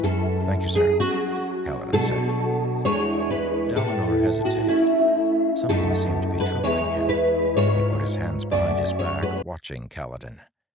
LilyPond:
\new Staff \with { instrumentName = "Nylon-string guitar" } { \time 2/4 \key a \major \tempo 4 = 64 << { a'8. gis'16 fis'4 | a'4 cis''8 b'8 | a'8. fis'16 e'4 | a'8. b'16 cis''8 b'8 |
cis''4 d''8 cis''16 b'16 | } \\ { fis,4 <fis cis'>4 | <b, fis d'>4 <e, gis d'>4 | a,4 <a cis'>4 | <fis, b dis'>4 <e, gis e'>4 |
<gis, b eis'>4 <fis, a fis'>4 | } >> }